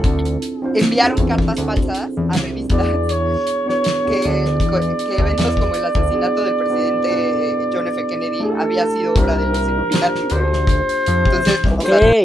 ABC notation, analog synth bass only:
X:1
M:4/4
L:1/16
Q:"Swing 16ths" 1/4=79
K:Cmix
V:1 name="Analog synth bass" clef=bass
D,,2 z3 E,, E,,2 D,,2 z E,, C,,2 E,,2- | E,,2 z3 D,, D,,2 E,,2 z D,, E,,2 z D,, | z16 | C,,4 z2 D,,3 z F,, C, C,, C,, z A,,, |]